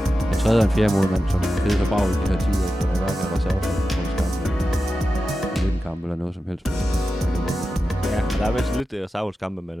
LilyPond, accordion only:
\new Staff \with { instrumentName = "Accordion" } { \clef bass \time 4/4 \key b \lydian \tempo 4 = 109 << { <cis ais>2.~ <cis ais>8 <d b>8~ | <d b>1 | <cis fis' dis''>2 r2 | <fis b>2.~ <fis b>8 <cis ais>8 | } \\ { gis2.~ gis8 a8~ | a1 | e2 r2 | gis1 | } >> }